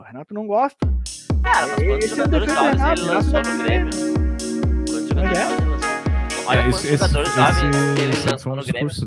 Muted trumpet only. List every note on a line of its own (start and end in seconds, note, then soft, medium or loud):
1.45 1.52 F#4 medium
1.54 1.63 F#4 medium
1.68 1.74 F#4 medium
2.49 2.62 C#4 medium
3.35 3.42 A#3 medium
3.44 3.54 A#3 medium
3.59 3.65 A#3 medium
5.25 5.33 F#4 medium
5.35 5.44 F#4 medium
5.49 5.55 F#4 medium
5.82 5.96 G#4 medium
6.54 6.67 F#4 medium
7.25 7.93 G#4 medium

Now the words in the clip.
O Renato não gosta. Cara, mas quantos esse jogadores é um jovens ele lançou no Grêmio? Quantos é jogadores é? jovens ele lançou? Olha é, quantos esse, jogadores esse, jovens esse, ele lançou no Grêmio.